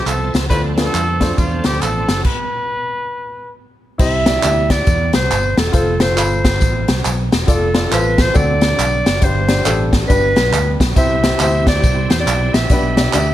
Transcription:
Already playing: F3 C4 A4 E5
0.06 C2 A4, clap, closed hi-hat, tambourine
0.34 C#2, snare, closed hi-hat, tambourine
0.49 D2 D3 E3 A3 C4 D4 F4 A4 B4 C5, kick, closed hi-hat, tambourine
0.56 F3
0.76 A3 D4 F4 A4 B4, snare, closed hi-hat, tambourine
0.94 F2, clap, closed hi-hat, tambourine
1.20 A3 D4 F4 C5, kick, snare, closed hi-hat, tambourine
1.38 E2 F4, kick, closed hi-hat, tambourine
1.64 D2 G4, snare, closed hi-hat, tambourine
1.81 A1 A4, clap, closed hi-hat, tambourine
2.08 F#1, snare, closed hi-hat, tambourine
2.24 B4, kick, crash
3.98 C2 C3 E4 G4 C5 E5, kick, crash, tambourine
4.26 E4 G4 D5, snare, closed hi-hat, tambourine
4.42 D2 D4 G4 D5, clap, closed hi-hat, tambourine
4.47 E4
4.70 D5, kick, snare, closed hi-hat, tambourine
4.87 E2, kick, closed hi-hat, tambourine
5.13 C2 C5, snare, closed hi-hat, tambourine
5.31 G1, clap, closed hi-hat, tambourine
5.57 E1 A4, snare, closed hi-hat, tambourine
5.72 F1 F4 A4 C5, kick, closed hi-hat, tambourine
6.00 F4 A4 C5, snare, closed hi-hat, tambourine
6.16 G1 F4 A4 B5, clap, closed hi-hat, tambourine
6.45 kick, snare, closed hi-hat, tambourine
6.61 A1, kick, closed hi-hat, tambourine
6.88 C2, snare, closed hi-hat, tambourine
7.05 B1, clap, closed hi-hat, tambourine
7.32 E1, snare, closed hi-hat, tambourine
7.47 F1 F4 A4 D5, kick, closed hi-hat, tambourine
7.74 F4 A4 D5, snare, closed hi-hat, tambourine
7.91 A1 F4 A4 B4 C5, clap, closed hi-hat, tambourine
8.18 C5, kick, snare, closed hi-hat, tambourine
8.34 D2 D3 C4 D4 F#4 A4 D5, kick, closed hi-hat, tambourine
8.61 snare, closed hi-hat, tambourine
8.79 B1, clap, closed hi-hat, tambourine
9.06 F#1, snare, closed hi-hat, tambourine
9.21 G1 G2 D4 G4 C5, kick, closed hi-hat, tambourine
9.49 D4 G4 D5, snare, closed hi-hat, tambourine
9.65 A1 D4 G4 A4, clap, closed hi-hat, tambourine
9.93 kick, snare, closed hi-hat, tambourine
10.07 G1 G2 D4 G4 B4, kick, closed hi-hat, tambourine
10.36 B1, snare, closed hi-hat, tambourine
10.52 D2, clap, closed hi-hat, tambourine
10.80 B1, kick, snare, closed hi-hat, tambourine
10.96 C2 C3 C4 E4 G4 C5 E5, kick, closed hi-hat, tambourine
11.24 E4 G4 C5, snare, closed hi-hat, tambourine
11.40 D2 E4 G4 C5 E5, clap, closed hi-hat, tambourine
11.67 D5, kick, snare, closed hi-hat, tambourine
11.84 C2, kick, closed hi-hat, tambourine
12.10 E2 C5, snare, closed hi-hat, tambourine
12.20 D5
12.27 B1, clap, closed hi-hat, tambourine
12.54 A#1 E5, snare, closed hi-hat, tambourine
12.70 B1 B2 A#3 D4 G4 B4, kick, closed hi-hat, tambourine
12.76 B3
12.97 D4 G4 D5, snare, closed hi-hat, tambourine
13.13 D2 D4 G4 D5 E5, clap, closed hi-hat, tambourine

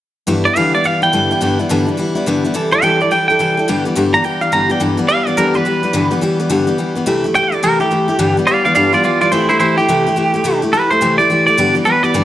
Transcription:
0.27 G2 D3 E3 G3 B3 E4
0.45 E3 G3 B3 E4 D5
0.56 G2 D3 E3 G3 B3 E4 F5
0.75 E3 G3 B3 E4 D5
0.84 E3 G3 B3 E4 F5
1.02 E3 G3 B3 E4 G5
1.13 G2 D3 E3 G3 B3 E4
1.31 E3 G3 B3 E4
1.41 G2 D3 E3 G3 B3 E4
1.59 E3 G3 B3 E4
1.69 G2 D3 E3 G3 B3 E4
1.87 E3 G3 B3 E4
1.97 E3 G3 B3 E4
2.15 E3 G3 B3 E4
2.26 G2 D3 E3 G3 B3 E4
2.44 E3 G3 B3 E4
2.54 C3 E3 G3 E4 A4
2.72 G3 E4 A4 D5
2.82 C3 E3 G3 E4 A4 G5
3.01 G3 E4 A4 D5
3.11 E3 G3 E4 A4 G5
3.28 G3 E4 A4 G5
3.39 C3 E3 G3 E4 A4
3.57 G3 E4 A4
3.68 G2 D3 E3 G3 B3 G4
3.85 E3 G3 B3 G4
3.96 G2 D3 E3 G3 B3 G4
4.13 E3 G3 B3 G4 A#5
4.24 E3 G3 B3 G4 G5
4.41 E3 G3 B3 G4 F5
4.52 G2 D3 E3 G3 B3 G4 A#5
4.69 E3 G3 B3 G4 G5
4.80 G2 D3 E3 G3 B3 G4
4.97 E3 G3 B3 G4
5.08 E3 G3 B3 G4 F5
5.27 E3 G3 B3 G4 D5
5.37 G2 D3 E3 G3 B3 G4 A#4
5.54 E3 G3 B3 G4 B4
5.65 E3 G3 B3 G4
5.83 E3 G3 B3 G4
5.93 G2 D3 E3 G3 B3 G4
6.11 E3 G3 B3 G4
6.21 E3 G3 B3 G4
6.40 E3 G3 B3 G4
6.50 G2 D3 E3 G3 B3 G4
6.67 E3 G3 B3 G4
6.78 E3 G3 B3 G4
6.95 E3 G3 B3 G4
7.06 C3 E3 A3 E4 G4
7.24 A3 E4 G4
7.35 E3 A3 E4 G4 G5
7.52 A3 E4 G4 D5
7.63 C3 E3 A3 E4 G4 A#4
7.80 A3 E4 G4
7.91 E3 A3 E4 G4
8.08 A3 E4 G4
8.19 G2 D3 E3 G3 B3 G4
8.37 E3 G3 B3 G4
8.47 E3 G3 B3 G4 D5 F5
8.65 E3 G3 B3 G4 D5 F5
8.75 G2 D3 E3 G3 B3 G4 D5 F5
8.93 E3 G3 B3 F4 G4 D5
9.03 E3 G3 B3 F4 G4 D5
9.21 E3 G3 B3 F4 G4 D5
9.32 C3 E3 A3 E4 G4 C5
9.49 A3 E4 G4 C5
9.59 E3 A3 E4 G4 C5
9.78 A3 E4 G4
9.89 C3 E3 A3 E4 G4
10.07 A3 E4 G4
10.16 E3 A3 E4 G4
10.34 A3 E4 G4
10.44 C3 E3 A3 E4 G4
10.62 A3 E4 G4
10.73 E3 A3 E4 G4 B4
10.91 A3 E4 G4 C5
11.01 C3 E3 A3 E4 G4
11.18 A3 E4 G4 D5
11.30 E3 A3 E4 G4
11.47 A3 E4 G4 D5
11.58 G2 D3 E3 G3 B3 G4
11.75 E3 G3 B3 G4
11.85 E3 G3 B3 G4 B4
12.03 E3 G3 B3 G4 D5
12.14 G2 D3 E3 G3 B3 G4

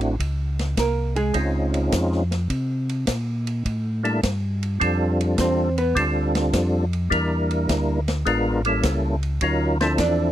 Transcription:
Already playing: A1 A3 C4 D4 E4 F#4
0.01 ride
0.20 C#2, kick, ride
0.59 snare, ride
0.77 C2 A#3 A#4, kick, snare, hi-hat pedal, ride
1.16 G#3 G#4, ride
1.34 C#2 G#3 C4 C#4 D#4 F4, kick, ride
1.74 ride
1.92 F2, kick, snare, hi-hat pedal, ride
2.12 snare
2.31 snare, ride
2.50 C3, kick, ride
2.89 ride
3.07 A#2, kick, snare, hi-hat pedal, ride
3.47 ride
3.65 A2, kick, ride
4.03 G3 A#3 D4 E4 A4, ride
4.23 G2, kick, snare, hi-hat pedal, ride
4.63 ride
4.80 F2 G3 C4 D4 F4 A4, kick, ride
5.21 ride
5.38 E2 C4 C5, kick, snare, hi-hat pedal, ride
5.78 B3 B4, ride
5.95 D2 G3 C4 D4 F4 A4, kick, ride
6.35 snare, ride
6.53 F2, kick, snare, hi-hat pedal, ride
6.93 ride
7.10 E2 G3 A#3 D4 E4 A#4, kick, ride
7.50 ride
7.69 D2, kick, snare, hi-hat pedal, ride
8.08 snare, ride
8.26 A1 G#3 B3 D4 F4 A#4, kick, ride
8.65 G3 A#3 C#4 E4 A4, ride
8.83 C#2, kick, snare, hi-hat pedal, ride
9.23 ride
9.41 D2 F#3 C#4 D#4 F4 A#4, kick, ride
9.81 F3 C4 D4 E4 A4, snare, ride
9.98 E2 D4 D5, kick, snare, hi-hat pedal, ride

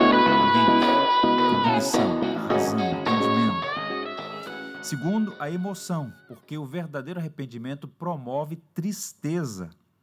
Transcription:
Already playing: B3
0.00 D2 E4 F#4 C#5 D#5
0.12 B4, muted clean electric guitar stroke, cajon slap
0.26 C#2 B3 E4 F#4, cajon bass, tambourine
0.41 cajon slap
0.54 B3 E4 G#4, cajon slap, tambourine
0.67 C#2 B3 E4 F#4 G#4 D#5
0.82 C#3, muted clean electric guitar stroke, cajon bass, cajon slap, tambourine
0.96 muted clean electric guitar stroke, cajon slap
1.10 cajon slap, tambourine
1.23 C#2 B3 E4 F#4 D#5, muted clean electric guitar stroke, cajon slap
1.38 muted clean electric guitar stroke, cajon bass, tambourine
1.52 C#2, muted clean electric guitar stroke, cajon slap
1.65 C#3 B3 E4 F#4, cajon slap
1.80 muted clean electric guitar stroke, cajon slap
1.93 C#3 B3 E4 F#4 D#5, cajon bass, cajon slap, tambourine
2.08 muted clean electric guitar stroke, cajon slap
2.22 C#2 B3 E4 F#4, cajon slap, tambourine
2.35 A1, muted clean electric guitar stroke, cajon slap
2.50 G#1 G#3 C#4 F#4 G#4 D#5, cajon bass, tambourine
2.64 cajon slap
2.78 G#3 C#4 F#4, cajon slap, tambourine
2.91 G#1 G#3 C#4 F#4, cajon slap
3.05 G#2 C#5, muted clean electric guitar stroke, cajon bass, cajon slap, tambourine
3.20 C#4 F#4 G#4 D#5, muted clean electric guitar stroke, cajon slap
3.34 cajon slap, tambourine
3.48 G#1, muted clean electric guitar stroke
3.62 D#5, muted clean electric guitar stroke, cajon bass, tambourine
3.76 G#1 G#3 C#4 G#4, cajon slap
3.90 G#2 G#3 C#4 F#4 G#4 D#5, cajon slap
4.04 E5, muted clean electric guitar stroke, cajon slap
4.17 G#1, muted clean electric guitar stroke, cajon bass, cajon slap, tambourine
4.32 G#3 C#4 G#4, cajon slap
4.46 A1 G#3 C#4 F#4 G#4 B4 F#5, tambourine
4.61 muted clean electric guitar stroke, cajon slap
4.74 G#1 G#3 C#4 F#4, cajon bass, tambourine
4.89 cajon slap
5.02 G#3 C#4 G#4, cajon slap, tambourine
5.16 G#1 G#3 C#4 F#4 G#4 D#5, cajon slap
5.30 G#2, muted clean electric guitar stroke, cajon bass, cajon slap, tambourine
5.44 muted clean electric guitar stroke, cajon slap
5.58 D#5, cajon slap, tambourine
5.72 G#1 C#4 F#4 G#4 D#5, muted clean electric guitar stroke
5.87 F#5, muted clean electric guitar stroke, cajon bass, tambourine
6.00 G#2 G#3 C#4 G#4, cajon slap
6.14 G#3 C#4 F#4 G#5, cajon slap
6.28 G#2, muted clean electric guitar stroke
6.42 G#2 C#4 F#4 G#4 D#5 B5, cajon bass, cajon slap, tambourine
6.56 G#1, muted clean electric guitar stroke, cajon slap
6.70 G#3 C#4 F#4 C#6, tambourine
6.84 B1, muted clean electric guitar stroke, cajon slap

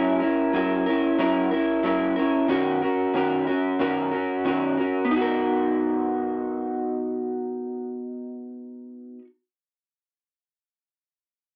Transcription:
Already playing: F#3 C#4 E4 A#4
0.20 C#4 E4 A#4
0.53 F#3 C#4 E4 A#4
0.86 C#4 E4 A#4
1.19 F#3 C#4 E4 A#4
1.51 C#4 E4 A#4
1.83 F#3 C#4 E4 A#4
2.16 C#4 E4 A#4
2.48 D#3 C#4 F#4 A#4
2.82 C#4 F#4 A#4
3.14 D#3 C#4 F#4 A#4
3.47 C#4 F#4 A#4
3.79 D#3 C#4 F#4 A#4
4.11 C#4 F#4 A#4
4.45 D#3 C#4 F#4 A#4
4.77 C#4 F#4 A#4
5.05 B3
5.11 D#4
5.16 F#4
5.21 A#4

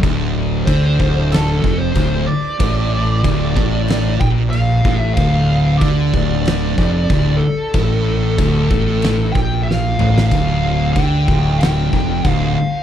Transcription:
0.03 D1 D2, kick, crash
0.66 D2 D3 C5, kick, crash
0.99 D1 D2, kick
1.32 A4, snare, crash
1.63 F1 F2, kick
1.79 C5
1.95 D1 D2, kick, crash
2.27 D5
2.60 A1 A2, kick, crash
3.23 D1 D2, kick, crash
3.56 A1 A2, kick
3.88 snare, crash
4.20 A#1 A#2 G5, kick
4.50 F5, crash
4.85 A1 A2, kick
4.98 E5
5.14 D1 D2 F5, kick, crash
5.78 D5, kick, crash
5.82 D2 D3
6.14 D1 D2, kick
6.42 D5, crash
6.48 snare
6.78 F1 F2, kick
7.10 D1 D2, kick, crash
7.37 A4
7.74 A1 A2, kick, crash
8.38 D1 D2, kick, crash
8.70 A1 A2, kick
9.02 snare, crash
9.32 A#1 A#2 G5, kick
9.63 F5
9.71 snare
9.99 A1 A2, mid tom
10.18 snare
10.27 F5
10.31 D1 D2, kick, crash
10.93 D2 D3 G5, kick, crash
11.28 D1 D2, kick
11.59 G5, snare, crash
11.91 F1 F2, kick
12.24 D1 D2, kick, crash
12.30 F5
12.55 F5

